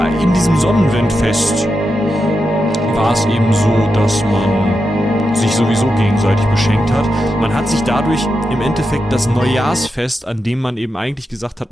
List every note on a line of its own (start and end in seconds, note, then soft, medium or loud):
0.00 9.25 G#1 medium
0.00 9.26 G#2 medium
0.00 9.27 D#3 medium
0.00 9.88 A#3 medium
0.00 9.88 G#4 medium
9.26 9.88 G#1 medium
9.26 9.88 G#2 medium
9.26 9.88 D#3 medium
9.26 9.88 A#3 medium
9.26 9.88 A#4 medium